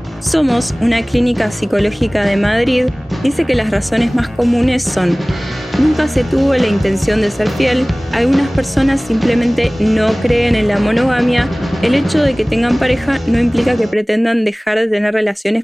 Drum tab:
CC |----------------|----------------|----------------|x---------------|
HH |o---o---o---o---|o---o---o---o---|o---o---o---o---|--o-o-o-o-o-o-o-|
SD |----o-------o---|----o-------o---|----o-----o-oooo|----o-------o---|
BD |--o---o---o-----|o-o---o---o-----|o-o---o---o-----|o-------o-----o-|

CC |----------------|----------------|----------------|----------------|
HH |o-o-o-o-o-o-o-o-|o-o-o-o-o-o-o-o-|----------------|o-o-o-o-o-o-o-o-|
SD |----o--o----o---|---oo-------o---|o-o-o-o-oooooooo|----o-------o---|
BD |o-------o-----o-|o-------o-----o-|o-------o-------|o-o---o---o-----|